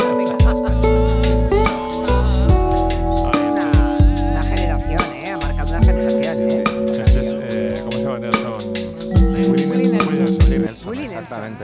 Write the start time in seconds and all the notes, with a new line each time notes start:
Already playing: B3 A4 C#5 D5 A5
0.00 B4
0.26 shaker
0.40 kick, closed hi-hat, shaker
0.67 A1
0.83 A4, shaker
1.08 shaker
1.23 closed hi-hat, shaker
1.52 G1 A4
1.64 cross-stick, shaker
1.92 shaker
2.08 B1 B4, closed hi-hat, shaker
2.33 shaker
2.44 E4 D5
2.49 E1 F#4 F#5, kick, shaker
2.54 G#5
2.76 shaker
2.90 closed hi-hat, shaker
3.16 shaker
3.33 D4, cross-stick, shaker
3.60 shaker
3.73 kick, closed hi-hat, shaker
4.00 F#1, kick
4.17 shaker
4.42 shaker
4.57 closed hi-hat, shaker
4.85 E1
4.98 cross-stick, shaker
5.25 shaker
5.41 E1, closed hi-hat, shaker
5.67 shaker
5.78 A3 F#4
5.82 B4, kick, shaker
5.88 C#5
6.09 shaker
6.23 closed hi-hat, tambourine, shaker
6.49 shaker
6.65 cross-stick, shaker
6.93 shaker
7.07 kick, closed hi-hat, tambourine, shaker
7.50 shaker
7.76 shaker
7.91 closed hi-hat, tambourine, shaker
8.32 cross-stick, shaker
8.59 shaker
8.75 closed hi-hat, tambourine, shaker
9.00 shaker
9.11 F#3 E4
9.16 G3, kick, shaker
9.21 A#4
9.43 shaker
9.58 closed hi-hat, tambourine, shaker
9.84 shaker
10.00 cross-stick, shaker
10.26 shaker
10.40 kick, closed hi-hat, tambourine, shaker